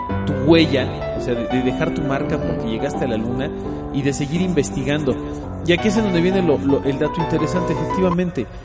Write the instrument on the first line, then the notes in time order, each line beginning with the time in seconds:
grand piano
Already playing: B5
0.09 G1 G2 B4
0.30 C5
0.46 G3 B3 F4
0.64 D5
0.81 D2 D3
1.01 E5
1.17 G3 B3 F4
1.36 D5
1.50 C2 C3 F#5
1.70 E5
1.86 G3 C4 E4
2.05 D5
2.21 D2 D3
2.41 D5
2.57 F#3 C4 A4
2.79 F#5
2.94 G1 G2 G5
3.29 G3 B3 G4
3.64 D2 D3
4.00 G3 B3 G4
4.36 G1 G2
4.71 G3 B3 G4
5.07 D2 D3
5.43 F#1 F#2
5.78 B2 F#4 F#5
5.96 A4 A5
6.13 F#3 B3 D#4
6.32 G4 G5
6.47 F#2
6.69 A4 A5
6.84 F#3 B3 D#4
7.05 B4 B5
7.19 B2 A4 A5
7.39 C5 C6
7.54 F#3 B3 D#4 B4 B5
7.76 A4 A5
7.90 F#2 B4 B5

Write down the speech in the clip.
tu huella, o sea, de, de dejar tu marca porque llegaste a la luna y de seguir investigando? Y aquí es en donde viene lo- lo- el dato interesante, efectivamente.